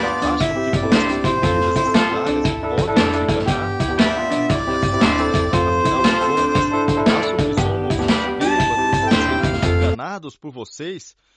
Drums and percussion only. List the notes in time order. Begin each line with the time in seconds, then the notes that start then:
0.22 closed hi-hat
0.40 kick, closed hi-hat
0.73 kick, closed hi-hat
0.91 snare, closed hi-hat
1.09 closed hi-hat
1.24 kick, closed hi-hat
1.43 kick, closed hi-hat
1.60 snare
1.76 kick, closed hi-hat
1.94 snare, closed hi-hat
2.26 closed hi-hat
2.45 kick, closed hi-hat
2.78 kick, closed hi-hat
2.96 snare, closed hi-hat
3.13 closed hi-hat
3.29 kick, closed hi-hat
3.39 snare
3.48 kick, closed hi-hat
3.80 kick, closed hi-hat
3.98 snare, closed hi-hat
4.31 closed hi-hat
4.50 kick, closed hi-hat
4.83 kick, closed hi-hat
5.01 snare, closed hi-hat
5.19 closed hi-hat
5.34 kick, closed hi-hat
5.53 kick, closed hi-hat
5.85 kick, closed hi-hat
6.04 snare, closed hi-hat
6.21 closed hi-hat
6.37 closed hi-hat
6.55 kick, closed hi-hat
6.88 kick, closed hi-hat
7.06 snare, closed hi-hat
7.23 closed hi-hat
7.39 kick, closed hi-hat
7.57 kick, closed hi-hat
7.90 kick, closed hi-hat
8.00 snare
8.08 snare, closed hi-hat
8.41 closed hi-hat
8.60 kick, closed hi-hat
8.93 kick, closed hi-hat
9.11 snare, closed hi-hat
9.43 kick, closed hi-hat
9.53 snare
9.63 kick, closed hi-hat
9.80 snare